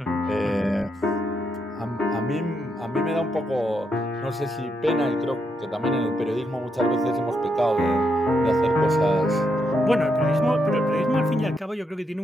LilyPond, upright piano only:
\new Staff \with { instrumentName = "Upright piano" } { \time 4/4 \key f \dorian \tempo 4 = 62 f,4 <aes ees' f'>4 <aes ees' f'>4 <aes ees' f'>4 | bes,4 <bes d' f'>4 <bes d' f'>4 <bes d' f'>4 | f,8 c8 ees8 aes8 c8 ees8 aes8 ees8 | }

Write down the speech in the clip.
Eh, a, mí, a mí me da un poco, no sé si pena, y creo que también en el periodismo muchas veces hemos pecado de, hacer cosas. Bueno, el periodismo, pero el periodismo al fin y al cabo yo creo que tiene